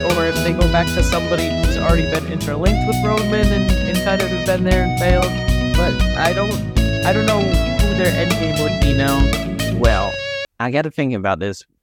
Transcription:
Already playing: E3 B3 E4 G#4 B4 C#5 G#5
0.10 E2 G#3 B4, cross-stick, closed hi-hat
0.34 D#2 E3 B3 E4 G#4 E5, muted clean electric guitar stroke, closed hi-hat
0.48 F#3
0.61 E2 E3 B4, kick, closed hi-hat
0.87 E2, muted clean electric guitar stroke, closed hi-hat
0.99 C#4, kick
1.12 E2 D#5, cross-stick, closed hi-hat
1.25 B3
1.38 E2 E5, muted clean electric guitar stroke, closed hi-hat
1.51 B3
1.63 E2 C#5, muted clean electric guitar stroke, kick, closed hi-hat
1.76 G#3
1.89 E2 F#3, kick, closed hi-hat
2.15 E2, muted clean electric guitar stroke, cross-stick, closed hi-hat
2.28 F#3
2.41 A1 G#3, closed hi-hat
2.65 B1 B2 F#3 B3 D#4 F#4 D#5 F#5, kick, closed hi-hat
2.92 B1, muted clean electric guitar stroke, closed hi-hat
3.05 C#4
3.10 E5
3.17 B1 D#5, cross-stick, closed hi-hat
3.30 B3
3.43 B1, muted clean electric guitar stroke, kick, closed hi-hat
3.56 B3
3.69 B1 C#5, muted clean electric guitar stroke, kick, closed hi-hat
3.81 G#3
3.94 B1 F#3 D#5, closed hi-hat
4.20 B1 G#3, cross-stick, closed hi-hat
4.46 A1, muted clean electric guitar stroke, closed hi-hat
4.59 F#3
4.70 B1 B2 B3 D#4 F#4 D#5 F#5, kick, closed hi-hat
4.97 B1, muted clean electric guitar stroke, closed hi-hat
5.10 C#4, kick
5.22 B1 D#5, cross-stick, closed hi-hat
5.36 B3
5.48 B1, muted clean electric guitar stroke, kick, closed hi-hat
5.61 B3
5.74 B1 B4, muted clean electric guitar stroke, kick, closed hi-hat
5.87 G#3
6.00 B1 F#3 D#5, kick, closed hi-hat
6.25 B1, muted clean electric guitar stroke, cross-stick, closed hi-hat
6.38 F#3
6.51 G#1 G#3, closed hi-hat
6.75 A1 A2 E3 A3 C#4 E4 A4 C#5 E5, kick, closed hi-hat
7.02 A1, muted clean electric guitar stroke, closed hi-hat
7.15 C#4
7.28 A1 E5, cross-stick, closed hi-hat
7.41 B3
7.53 A1, muted clean electric guitar stroke, kick, closed hi-hat
7.66 B3
7.79 A1 C#5, muted clean electric guitar stroke, kick, closed hi-hat
7.92 A3
8.05 A1 F#3, closed hi-hat
8.30 A1 G#3 E5, cross-stick, closed hi-hat
8.56 G#1, muted clean electric guitar stroke, closed hi-hat
8.69 F#3
8.81 A1 A2 A3 C#4 E4 A4 C#5 E5, kick, closed hi-hat
9.07 A1, muted clean electric guitar stroke, closed hi-hat
9.20 G#3, kick
9.33 A1 E5, cross-stick, closed hi-hat
9.46 F#3
9.59 A1 D#5, muted clean electric guitar stroke, closed hi-hat
9.72 F#3
9.84 C#5, kick, crash

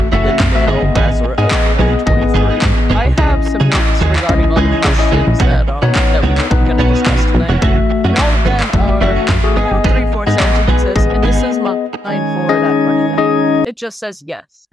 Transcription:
0.00 muted clean electric guitar stroke
0.12 F#1 E3 A3 C#4 F#4 E5
0.27 E3 A3 C#4 F#4
0.40 F#2, muted clean electric guitar stroke, kick, snare, clap
0.55 A3 F#4 E5, muted clean electric guitar stroke
0.68 G#1 G#3 B3 D#4 G#4 D#5
0.82 G1, muted clean electric guitar stroke
0.95 G#1 G#3 B3 D#4 G#4, kick
1.10 muted clean electric guitar stroke
1.23 muted clean electric guitar stroke
1.38 G#2 G#3 B3 D#4 G#4 D#5
1.51 kick, snare, clap
1.66 muted clean electric guitar stroke
1.79 B1 G#3 B3 D#4 G#4 D#5
1.94 muted clean electric guitar stroke
2.06 G#1 B3 G#4 D#5, muted clean electric guitar stroke, kick
2.22 muted clean electric guitar stroke
2.34 G#1 G#3 B3 D#4 G#4
2.49 G#3 B3 D#4 G#4
2.62 G#2, muted clean electric guitar stroke, kick, snare, clap
2.77 muted clean electric guitar stroke
2.90 G#1 G#3 B3 D#4 G#4
3.05 C2, muted clean electric guitar stroke
3.17 C#2 E3 G#3 C#4 D#4 E4 G#4 D#5, kick
3.32 muted clean electric guitar stroke
3.45 muted clean electric guitar stroke
3.60 C#3 E3 G#3 D#4 G#4
3.73 kick, snare, clap
3.88 muted clean electric guitar stroke
4.01 D#2 E3 G#3 D#4 G#4
4.15 muted clean electric guitar stroke, clap
4.28 C#2 C#4 E4 D#5, muted clean electric guitar stroke, kick
4.43 muted clean electric guitar stroke
4.56 C#2 E3 G#3 C#4 D#4 E4 G#4 D#5
4.71 E3 G#3 D#4 G#4
4.84 C#3, muted clean electric guitar stroke, kick, snare, clap
4.99 C#4 E4 D#5, muted clean electric guitar stroke
5.11 C#2 E3 G#3 D#4 G#4
5.26 A#1, muted clean electric guitar stroke
5.39 B1 D#3 B3 C#4 F#4, kick
5.54 muted clean electric guitar stroke
5.67 muted clean electric guitar stroke
5.82 B2 D#3 B3 C#4 D#4 F#4 C#5
5.95 kick, snare, clap
6.10 muted clean electric guitar stroke
6.23 C#2 D#3 B3 C#4 D#4 F#4 C#5
6.38 muted clean electric guitar stroke, clap
6.50 B1 B3 D#4 B4, muted clean electric guitar stroke, kick
6.66 muted clean electric guitar stroke
6.79 B1 D#3 B3 C#4 F#4
6.93 D#3 B3 C#4 F#4
7.06 B2 D#3 B3 C#4 F#4, kick, snare, clap
7.21 muted clean electric guitar stroke
7.34 B1, muted clean electric guitar stroke
7.49 F1 D#3 B3 C#4 F#4
7.62 F#1 E3 A3 C#4 F#4 E5, kick
7.77 muted clean electric guitar stroke
7.90 muted clean electric guitar stroke
8.04 F#2 E3 A3 C#4 F#4
8.18 kick, snare, clap
8.32 muted clean electric guitar stroke
8.45 G#1 E3 A3 C#4 F#4
8.60 muted clean electric guitar stroke, clap
8.73 F#1 A3 F#4 E5, muted clean electric guitar stroke, kick
8.88 muted clean electric guitar stroke
9.01 F#1 E3 A3 C#4 F#4 E5
9.15 E3 A3 C#4 F#4
9.29 F#2, muted clean electric guitar stroke, kick, snare, clap
9.43 A3 F#4 G#4, muted clean electric guitar stroke
9.56 G#1 G#3 B3 D#4 G#4 D#5
9.71 G1, muted clean electric guitar stroke
9.84 G#1 G#3 B3 D#4 G#4, kick
9.99 muted clean electric guitar stroke
10.12 muted clean electric guitar stroke
10.26 G#2 G#3 B3 D#4 G#4 D#5
10.40 kick, snare, clap
10.55 muted clean electric guitar stroke
10.67 B1 G#3 B3 D#4 G#4 B4
10.82 muted clean electric guitar stroke
10.95 G#1 B3 G#4 D#5, muted clean electric guitar stroke, kick
11.10 muted clean electric guitar stroke
11.23 G#1 G#3 B3 D#4 G#4
11.38 G#3 B3 D#4 G#4
11.51 muted clean electric guitar stroke
11.65 muted clean electric guitar stroke
11.93 muted clean electric guitar stroke
12.07 D#3 G#3 C#4 G#4
12.49 C#4 D#4 G#4 D#5
13.18 C#4 D#4 G#4 D#5

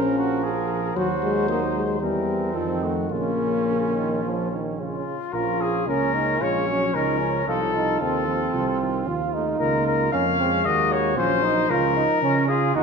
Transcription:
Already playing: A#1 F3 C#4 A#4
0.18 F#4
0.44 G#4
0.95 D#2 F#3 F#4 C5
1.22 G#3
1.48 A#3 D#4
1.74 G#3
2.00 E2 E3 G3 C4 A#4
2.54 F2 D#3 F3 A4
2.82 A3 F#4
3.10 A#1 C#3 A#3 C#4 F4
3.67 C#3
3.95 D#3
4.24 F3
4.51 D#3
4.78 C#3 F4
5.33 A#1 F3 C#4 F4 A#4
5.61 G#4
5.87 C#2 A#3 C#4 A#4
6.14 D#4
6.40 A#1 G#3 F4 C#5
6.68 F#3 C#4
6.94 C#2 F3 D#4 A#4
7.21 C#4
7.47 C2 F3 D#4 F4 A4
7.74 D#4 F4
8.00 D#2 D#3 C4 A4
8.27 F3 C4
8.53 C2 F3
8.80 D#3
9.07 D#2 F3 F4
9.34 A3 D#4
9.60 C#2 A#3 F4 A#4
9.86 A#4
10.12 F2 A#3 C#4 F5
10.39 G#3 C4
10.65 D#2 A#3 F#4 D#5
10.92 C#5
11.17 A#1 F#3 C#4 F4 C5
11.43 D#4
11.70 C#2 F3 C#4 F4 A#4
11.97 D#4
12.22 C#3 C#4
12.48 F4 G#4
12.75 D#2 D#3 D#4 F#4

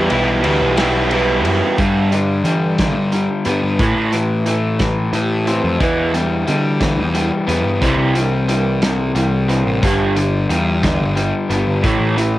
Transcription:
Already playing: B3 E4
0.09 B1 E2 B2 E3 G3 B3 E4 G4, ride
0.42 D2 E2 B2 E3 G3 B3 E4 G4, ride
0.61 B1
0.76 E2 B2 E3 G3 B3 E4 G4, snare, ride
1.10 E2 B2 E3 G3 B3 E4 G4, ride
1.45 F#2, ride
1.78 G2 D3 G3, kick, closed hi-hat
2.12 G2 D3, closed hi-hat
2.44 G2 D3 E3 G3, closed hi-hat
2.78 G2 D3, kick, snare, closed hi-hat
2.96 G2
3.12 G2 D3 G3, closed hi-hat
3.45 G2 D3 B3, closed hi-hat
3.63 G2
3.79 A2 E3 A3, kick, closed hi-hat
3.96 A2
4.12 A2 E3, closed hi-hat
4.46 A2 E3 A3, closed hi-hat
4.79 A2 E3, kick, snare, closed hi-hat
5.13 A2 E3 A3, closed hi-hat
5.46 A2 E3 C4, closed hi-hat
5.64 F2
5.79 E2 B2 E3, kick, closed hi-hat
6.13 E2 B2 G3, closed hi-hat
6.47 E2 B2 D3 G3, closed hi-hat
6.80 E2 B2 E3, kick, snare, closed hi-hat
6.98 E2
7.14 E2 B2 G3, closed hi-hat
7.47 E2 B2 B3, closed hi-hat
7.64 G2
7.81 C2 C3 E3 G3, kick, closed hi-hat
7.97 C2
8.15 C3 E3 G3, closed hi-hat
8.48 C3 E3 G3, closed hi-hat
8.82 C3 E3, snare, closed hi-hat
9.15 C2 C3 E3 G3, closed hi-hat
9.48 C3 E3 C4, closed hi-hat
9.65 A1
9.82 G1 G2 D3 G3, kick, closed hi-hat
10.16 G2 D3, closed hi-hat
10.49 E2 G2 D3 G3, closed hi-hat
10.83 G2 D3, kick, snare, closed hi-hat
11.00 G1
11.15 G2 D3 G3, closed hi-hat
11.49 G1 G2 D3 B3, closed hi-hat
11.67 G1
11.83 A1 A2 E3 A3, kick, closed hi-hat
11.99 A1
12.17 A2 E3, closed hi-hat

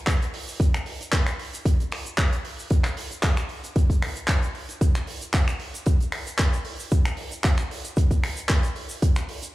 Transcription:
0.07 kick, clap, closed hi-hat, shaker
0.22 closed hi-hat, shaker
0.34 open hi-hat
0.48 shaker
0.60 kick, closed hi-hat, shaker
0.74 finger snap, closed hi-hat, shaker
0.86 open hi-hat
1.01 closed hi-hat, shaker
1.13 kick, clap, closed hi-hat, shaker
1.27 finger snap, closed hi-hat, shaker
1.39 open hi-hat
1.53 closed hi-hat, shaker
1.65 kick, closed hi-hat, shaker
1.80 closed hi-hat, shaker
1.92 finger snap, open hi-hat
2.05 closed hi-hat, shaker
2.18 kick, clap, closed hi-hat, shaker
2.33 closed hi-hat, shaker
2.45 open hi-hat
2.59 shaker
2.70 kick, closed hi-hat, shaker
2.84 finger snap, clap, closed hi-hat, shaker
2.97 open hi-hat
3.11 closed hi-hat, shaker
3.23 kick, clap, closed hi-hat, shaker
3.37 finger snap, closed hi-hat, shaker
3.49 open hi-hat
3.64 closed hi-hat, shaker
3.76 kick, closed hi-hat, shaker
3.90 kick, closed hi-hat, shaker
4.02 finger snap, open hi-hat
4.16 closed hi-hat, shaker
4.28 kick, clap, closed hi-hat, shaker
4.43 closed hi-hat, shaker
4.55 open hi-hat
4.69 closed hi-hat, shaker
4.81 kick, closed hi-hat, cabasa, shaker
4.95 finger snap, closed hi-hat, cabasa, shaker
5.07 open hi-hat
5.21 closed hi-hat, cabasa, shaker
5.34 kick, clap, closed hi-hat, cabasa, shaker
5.48 finger snap, closed hi-hat, cabasa, shaker
5.60 open hi-hat
5.74 closed hi-hat, cabasa, shaker
5.86 kick, closed hi-hat, cabasa, shaker
6.00 closed hi-hat, cabasa, shaker
6.12 finger snap, open hi-hat
6.27 closed hi-hat, cabasa, shaker
6.39 kick, clap, closed hi-hat, cabasa, shaker
6.53 closed hi-hat, cabasa, shaker
6.65 open hi-hat
6.80 cabasa, shaker
6.91 kick, closed hi-hat, cabasa, shaker
7.05 finger snap, closed hi-hat, cabasa, shaker
7.17 open hi-hat
7.31 closed hi-hat, cabasa, shaker
7.44 kick, clap, closed hi-hat, cabasa, shaker
7.57 finger snap, closed hi-hat, cabasa, shaker
7.71 open hi-hat
7.84 closed hi-hat, cabasa, shaker
7.96 kick, closed hi-hat, cabasa, shaker
8.11 kick, closed hi-hat, cabasa, shaker
8.24 finger snap, open hi-hat
8.36 closed hi-hat, cabasa, shaker
8.48 kick, clap, closed hi-hat, cabasa, shaker
8.63 closed hi-hat, cabasa, shaker
8.76 open hi-hat
8.89 cabasa, shaker
9.02 kick, closed hi-hat, cabasa, shaker
9.16 finger snap, closed hi-hat, cabasa, shaker
9.29 open hi-hat
9.43 closed hi-hat, cabasa, shaker

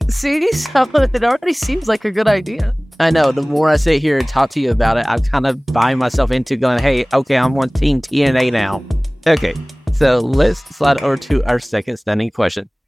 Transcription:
0.01 kick, closed hi-hat, shaker
0.34 shaker
0.52 closed hi-hat, high bongo, low conga, shaker
0.66 finger snap, closed hi-hat, shaker
0.84 closed hi-hat, high bongo
0.98 kick, high bongo, shaker
1.17 closed hi-hat, shaker
1.31 closed hi-hat, shaker
1.49 shaker
1.62 finger snap, kick, high conga, shaker
1.82 closed hi-hat, shaker
1.95 closed hi-hat, shaker
2.14 shaker
2.27 high conga, low conga, shaker
2.46 closed hi-hat, shaker
2.59 kick, closed hi-hat, shaker
2.78 high conga
2.92 shaker
3.10 closed hi-hat, high bongo, low conga, shaker
3.24 finger snap, closed hi-hat, shaker
3.43 closed hi-hat, high bongo
3.56 high bongo, shaker
3.75 kick, closed hi-hat, shaker
3.88 closed hi-hat, shaker
4.07 shaker
4.20 finger snap, kick, shaker
4.39 closed hi-hat, shaker
4.53 closed hi-hat, shaker
4.71 kick, shaker
4.84 low conga, shaker
5.04 closed hi-hat, shaker
5.17 kick, closed hi-hat, shaker
5.49 shaker
5.68 closed hi-hat, high bongo, low conga, shaker
5.82 finger snap, closed hi-hat, shaker
6.00 closed hi-hat, high bongo
6.14 kick, high bongo, shaker
6.33 closed hi-hat, shaker
6.46 closed hi-hat, shaker
6.65 shaker
6.78 finger snap, kick, high conga, shaker
6.97 closed hi-hat, shaker
7.11 closed hi-hat, shaker
7.30 shaker
7.43 high conga, low conga, shaker
7.62 closed hi-hat, shaker
7.75 kick, closed hi-hat, shaker
7.93 high conga
8.08 shaker
8.26 closed hi-hat, high bongo, low conga, shaker
8.40 finger snap, closed hi-hat, shaker
8.58 closed hi-hat, high bongo, high conga, shaker
8.72 high bongo, high conga, shaker
8.91 kick, closed hi-hat, high bongo, shaker
9.04 closed hi-hat, shaker
9.23 closed hi-hat, shaker
9.36 finger snap, kick, shaker
9.55 closed hi-hat, low conga, shaker
9.69 closed hi-hat, shaker
9.87 kick, closed hi-hat, shaker
10.01 low conga, shaker
10.20 closed hi-hat, shaker
10.33 kick, closed hi-hat, crash, shaker
10.66 shaker
10.84 closed hi-hat, high bongo, low conga, shaker
10.98 finger snap, closed hi-hat, shaker
11.16 closed hi-hat, high bongo
11.30 kick, high bongo, shaker
11.49 closed hi-hat, shaker
11.63 closed hi-hat, shaker
11.82 shaker

